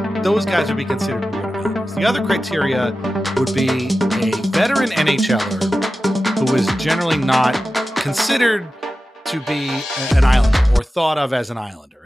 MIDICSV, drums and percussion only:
0, 0, Header, 1, 2, 480
1, 0, Start_track
1, 0, Key_signature, -2, "minor"
1, 0, Tempo, 428571
1, 1727, Time_signature, 4, 2, 24, 8
1, 12093, End_track
2, 0, Start_track
2, 0, Title_t, "Drums"
2, 650, Note_on_c, 9, 37, 87
2, 762, Note_off_c, 9, 37, 0
2, 1006, Note_on_c, 9, 37, 85
2, 1118, Note_off_c, 9, 37, 0
2, 1850, Note_on_c, 9, 37, 87
2, 1962, Note_off_c, 9, 37, 0
2, 2570, Note_on_c, 9, 37, 86
2, 2682, Note_off_c, 9, 37, 0
2, 2926, Note_on_c, 9, 37, 85
2, 3038, Note_off_c, 9, 37, 0
2, 3646, Note_on_c, 9, 39, 49
2, 3646, Note_on_c, 9, 42, 92
2, 3646, Note_on_c, 9, 82, 40
2, 3758, Note_off_c, 9, 39, 0
2, 3758, Note_off_c, 9, 42, 0
2, 3758, Note_off_c, 9, 82, 0
2, 3770, Note_on_c, 9, 37, 89
2, 3770, Note_on_c, 9, 42, 56
2, 3770, Note_on_c, 9, 82, 28
2, 3882, Note_off_c, 9, 37, 0
2, 3882, Note_off_c, 9, 42, 0
2, 3882, Note_off_c, 9, 82, 0
2, 3887, Note_on_c, 9, 46, 108
2, 3887, Note_on_c, 9, 82, 69
2, 3999, Note_off_c, 9, 46, 0
2, 3999, Note_off_c, 9, 82, 0
2, 4010, Note_on_c, 9, 42, 57
2, 4010, Note_on_c, 9, 82, 31
2, 4122, Note_off_c, 9, 42, 0
2, 4122, Note_off_c, 9, 82, 0
2, 4127, Note_on_c, 9, 39, 48
2, 4127, Note_on_c, 9, 42, 89
2, 4127, Note_on_c, 9, 82, 39
2, 4239, Note_off_c, 9, 39, 0
2, 4239, Note_off_c, 9, 42, 0
2, 4239, Note_off_c, 9, 82, 0
2, 4250, Note_on_c, 9, 46, 63
2, 4362, Note_off_c, 9, 46, 0
2, 4366, Note_on_c, 9, 46, 107
2, 4366, Note_on_c, 9, 82, 68
2, 4478, Note_off_c, 9, 46, 0
2, 4478, Note_off_c, 9, 82, 0
2, 4490, Note_on_c, 9, 37, 85
2, 4490, Note_on_c, 9, 42, 52
2, 4490, Note_on_c, 9, 82, 30
2, 4602, Note_off_c, 9, 37, 0
2, 4602, Note_off_c, 9, 42, 0
2, 4602, Note_off_c, 9, 82, 0
2, 4607, Note_on_c, 9, 39, 51
2, 4607, Note_on_c, 9, 42, 90
2, 4607, Note_on_c, 9, 82, 41
2, 4719, Note_off_c, 9, 39, 0
2, 4719, Note_off_c, 9, 42, 0
2, 4719, Note_off_c, 9, 82, 0
2, 4730, Note_on_c, 9, 42, 58
2, 4842, Note_off_c, 9, 42, 0
2, 4846, Note_on_c, 9, 37, 88
2, 4846, Note_on_c, 9, 46, 101
2, 4846, Note_on_c, 9, 82, 68
2, 4958, Note_off_c, 9, 37, 0
2, 4958, Note_off_c, 9, 46, 0
2, 4958, Note_off_c, 9, 82, 0
2, 4970, Note_on_c, 9, 42, 55
2, 4970, Note_on_c, 9, 82, 29
2, 5082, Note_off_c, 9, 42, 0
2, 5082, Note_off_c, 9, 82, 0
2, 5087, Note_on_c, 9, 39, 56
2, 5087, Note_on_c, 9, 42, 101
2, 5087, Note_on_c, 9, 82, 39
2, 5199, Note_off_c, 9, 39, 0
2, 5199, Note_off_c, 9, 42, 0
2, 5199, Note_off_c, 9, 82, 0
2, 5210, Note_on_c, 9, 42, 55
2, 5322, Note_off_c, 9, 42, 0
2, 5327, Note_on_c, 9, 46, 102
2, 5327, Note_on_c, 9, 82, 67
2, 5439, Note_off_c, 9, 46, 0
2, 5439, Note_off_c, 9, 82, 0
2, 5450, Note_on_c, 9, 42, 54
2, 5450, Note_on_c, 9, 82, 30
2, 5562, Note_off_c, 9, 42, 0
2, 5562, Note_off_c, 9, 82, 0
2, 5567, Note_on_c, 9, 39, 56
2, 5567, Note_on_c, 9, 42, 98
2, 5567, Note_on_c, 9, 82, 42
2, 5679, Note_off_c, 9, 39, 0
2, 5679, Note_off_c, 9, 42, 0
2, 5679, Note_off_c, 9, 82, 0
2, 5690, Note_on_c, 9, 37, 94
2, 5690, Note_on_c, 9, 42, 55
2, 5690, Note_on_c, 9, 82, 29
2, 5802, Note_off_c, 9, 37, 0
2, 5802, Note_off_c, 9, 42, 0
2, 5802, Note_off_c, 9, 82, 0
2, 5807, Note_on_c, 9, 46, 107
2, 5807, Note_on_c, 9, 82, 70
2, 5919, Note_off_c, 9, 46, 0
2, 5919, Note_off_c, 9, 82, 0
2, 5931, Note_on_c, 9, 42, 54
2, 5931, Note_on_c, 9, 82, 30
2, 6043, Note_off_c, 9, 42, 0
2, 6043, Note_off_c, 9, 82, 0
2, 6047, Note_on_c, 9, 39, 61
2, 6047, Note_on_c, 9, 42, 93
2, 6047, Note_on_c, 9, 82, 39
2, 6159, Note_off_c, 9, 39, 0
2, 6159, Note_off_c, 9, 42, 0
2, 6159, Note_off_c, 9, 82, 0
2, 6171, Note_on_c, 9, 46, 66
2, 6171, Note_on_c, 9, 82, 29
2, 6283, Note_off_c, 9, 46, 0
2, 6283, Note_off_c, 9, 82, 0
2, 6287, Note_on_c, 9, 46, 105
2, 6287, Note_on_c, 9, 82, 70
2, 6399, Note_off_c, 9, 46, 0
2, 6399, Note_off_c, 9, 82, 0
2, 6411, Note_on_c, 9, 37, 92
2, 6411, Note_on_c, 9, 42, 56
2, 6411, Note_on_c, 9, 82, 31
2, 6523, Note_off_c, 9, 37, 0
2, 6523, Note_off_c, 9, 42, 0
2, 6523, Note_off_c, 9, 82, 0
2, 6527, Note_on_c, 9, 39, 64
2, 6527, Note_on_c, 9, 42, 89
2, 6527, Note_on_c, 9, 82, 41
2, 6639, Note_off_c, 9, 39, 0
2, 6639, Note_off_c, 9, 42, 0
2, 6639, Note_off_c, 9, 82, 0
2, 6650, Note_on_c, 9, 42, 55
2, 6762, Note_off_c, 9, 42, 0
2, 6767, Note_on_c, 9, 37, 94
2, 6767, Note_on_c, 9, 46, 106
2, 6767, Note_on_c, 9, 82, 71
2, 6879, Note_off_c, 9, 37, 0
2, 6879, Note_off_c, 9, 46, 0
2, 6879, Note_off_c, 9, 82, 0
2, 6891, Note_on_c, 9, 42, 55
2, 6891, Note_on_c, 9, 82, 30
2, 7003, Note_off_c, 9, 42, 0
2, 7003, Note_off_c, 9, 82, 0
2, 7007, Note_on_c, 9, 39, 73
2, 7007, Note_on_c, 9, 42, 97
2, 7007, Note_on_c, 9, 82, 40
2, 7119, Note_off_c, 9, 39, 0
2, 7119, Note_off_c, 9, 42, 0
2, 7119, Note_off_c, 9, 82, 0
2, 7130, Note_on_c, 9, 42, 59
2, 7130, Note_on_c, 9, 82, 28
2, 7242, Note_off_c, 9, 42, 0
2, 7242, Note_off_c, 9, 82, 0
2, 7247, Note_on_c, 9, 46, 105
2, 7247, Note_on_c, 9, 82, 66
2, 7359, Note_off_c, 9, 46, 0
2, 7359, Note_off_c, 9, 82, 0
2, 7371, Note_on_c, 9, 42, 55
2, 7371, Note_on_c, 9, 82, 29
2, 7483, Note_off_c, 9, 42, 0
2, 7483, Note_off_c, 9, 82, 0
2, 7487, Note_on_c, 9, 36, 124
2, 7487, Note_on_c, 9, 39, 72
2, 7487, Note_on_c, 9, 42, 94
2, 7487, Note_on_c, 9, 82, 41
2, 7599, Note_off_c, 9, 36, 0
2, 7599, Note_off_c, 9, 39, 0
2, 7599, Note_off_c, 9, 42, 0
2, 7599, Note_off_c, 9, 82, 0
2, 7611, Note_on_c, 9, 42, 56
2, 7611, Note_on_c, 9, 82, 30
2, 7723, Note_off_c, 9, 42, 0
2, 7723, Note_off_c, 9, 82, 0
2, 7727, Note_on_c, 9, 39, 74
2, 7727, Note_on_c, 9, 46, 116
2, 7727, Note_on_c, 9, 82, 70
2, 7839, Note_off_c, 9, 39, 0
2, 7839, Note_off_c, 9, 46, 0
2, 7839, Note_off_c, 9, 82, 0
2, 7851, Note_on_c, 9, 42, 53
2, 7851, Note_on_c, 9, 82, 33
2, 7963, Note_off_c, 9, 42, 0
2, 7963, Note_off_c, 9, 82, 0
2, 7967, Note_on_c, 9, 36, 124
2, 7967, Note_on_c, 9, 39, 71
2, 7967, Note_on_c, 9, 42, 92
2, 7967, Note_on_c, 9, 82, 40
2, 8079, Note_off_c, 9, 36, 0
2, 8079, Note_off_c, 9, 39, 0
2, 8079, Note_off_c, 9, 42, 0
2, 8079, Note_off_c, 9, 82, 0
2, 8090, Note_on_c, 9, 46, 68
2, 8202, Note_off_c, 9, 46, 0
2, 8207, Note_on_c, 9, 39, 84
2, 8207, Note_on_c, 9, 46, 109
2, 8207, Note_on_c, 9, 82, 71
2, 8319, Note_off_c, 9, 39, 0
2, 8319, Note_off_c, 9, 46, 0
2, 8319, Note_off_c, 9, 82, 0
2, 8330, Note_on_c, 9, 42, 55
2, 8330, Note_on_c, 9, 82, 31
2, 8442, Note_off_c, 9, 42, 0
2, 8442, Note_off_c, 9, 82, 0
2, 8447, Note_on_c, 9, 36, 126
2, 8447, Note_on_c, 9, 39, 80
2, 8447, Note_on_c, 9, 42, 92
2, 8447, Note_on_c, 9, 82, 41
2, 8559, Note_off_c, 9, 36, 0
2, 8559, Note_off_c, 9, 39, 0
2, 8559, Note_off_c, 9, 42, 0
2, 8559, Note_off_c, 9, 82, 0
2, 8571, Note_on_c, 9, 42, 57
2, 8683, Note_off_c, 9, 42, 0
2, 8687, Note_on_c, 9, 39, 89
2, 8687, Note_on_c, 9, 46, 107
2, 8687, Note_on_c, 9, 82, 71
2, 8799, Note_off_c, 9, 39, 0
2, 8799, Note_off_c, 9, 46, 0
2, 8799, Note_off_c, 9, 82, 0
2, 8810, Note_on_c, 9, 42, 56
2, 8810, Note_on_c, 9, 82, 30
2, 8922, Note_off_c, 9, 42, 0
2, 8922, Note_off_c, 9, 82, 0
2, 8927, Note_on_c, 9, 36, 127
2, 8927, Note_on_c, 9, 39, 90
2, 8927, Note_on_c, 9, 42, 97
2, 8927, Note_on_c, 9, 82, 42
2, 9039, Note_off_c, 9, 36, 0
2, 9039, Note_off_c, 9, 39, 0
2, 9039, Note_off_c, 9, 42, 0
2, 9039, Note_off_c, 9, 82, 0
2, 9051, Note_on_c, 9, 42, 56
2, 9163, Note_off_c, 9, 42, 0
2, 9167, Note_on_c, 9, 39, 87
2, 9167, Note_on_c, 9, 46, 107
2, 9167, Note_on_c, 9, 82, 68
2, 9279, Note_off_c, 9, 39, 0
2, 9279, Note_off_c, 9, 46, 0
2, 9279, Note_off_c, 9, 82, 0
2, 9291, Note_on_c, 9, 42, 54
2, 9291, Note_on_c, 9, 82, 32
2, 9403, Note_off_c, 9, 42, 0
2, 9403, Note_off_c, 9, 82, 0
2, 11326, Note_on_c, 9, 36, 122
2, 11326, Note_on_c, 9, 42, 97
2, 11326, Note_on_c, 9, 49, 108
2, 11326, Note_on_c, 9, 82, 39
2, 11438, Note_off_c, 9, 36, 0
2, 11438, Note_off_c, 9, 42, 0
2, 11438, Note_off_c, 9, 49, 0
2, 11438, Note_off_c, 9, 82, 0
2, 11450, Note_on_c, 9, 37, 93
2, 11450, Note_on_c, 9, 42, 57
2, 11450, Note_on_c, 9, 82, 29
2, 11562, Note_off_c, 9, 37, 0
2, 11562, Note_off_c, 9, 42, 0
2, 11562, Note_off_c, 9, 82, 0
2, 11566, Note_on_c, 9, 46, 107
2, 11566, Note_on_c, 9, 82, 71
2, 11678, Note_off_c, 9, 46, 0
2, 11678, Note_off_c, 9, 82, 0
2, 11690, Note_on_c, 9, 42, 59
2, 11690, Note_on_c, 9, 82, 33
2, 11802, Note_off_c, 9, 42, 0
2, 11802, Note_off_c, 9, 82, 0
2, 11806, Note_on_c, 9, 39, 119
2, 11806, Note_on_c, 9, 42, 91
2, 11806, Note_on_c, 9, 82, 39
2, 11807, Note_on_c, 9, 36, 117
2, 11918, Note_off_c, 9, 39, 0
2, 11918, Note_off_c, 9, 42, 0
2, 11918, Note_off_c, 9, 82, 0
2, 11919, Note_off_c, 9, 36, 0
2, 11930, Note_on_c, 9, 42, 57
2, 12042, Note_off_c, 9, 42, 0
2, 12046, Note_on_c, 9, 46, 103
2, 12046, Note_on_c, 9, 82, 71
2, 12093, Note_off_c, 9, 46, 0
2, 12093, Note_off_c, 9, 82, 0
2, 12093, End_track
0, 0, End_of_file